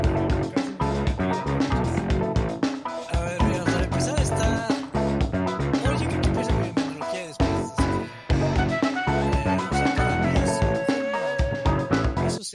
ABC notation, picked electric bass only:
X:1
M:4/4
L:1/16
Q:1/4=116
K:F#m
V:1 name="Picked electric bass" clef=bass
F,,,2 F,,, z3 C,,2 z F,, z C,, z B,,, E,,, ^E,,, | F,,, z A,,, z6 z F,,, z A,,, z ^E,,, z | F,,,2 F,,, z3 C,,2 z F,, z C,, z B,,, E,,, ^E,,, | F,,, z A,,, z6 F,,,2 z F,,,2 z2 |
F,,,2 F,,, z3 C,,2 z F,, z C,, z B,,, E,,, ^E,,, | F,,, z A,,, z6 z F,,, z A,,, z ^E,,, z |]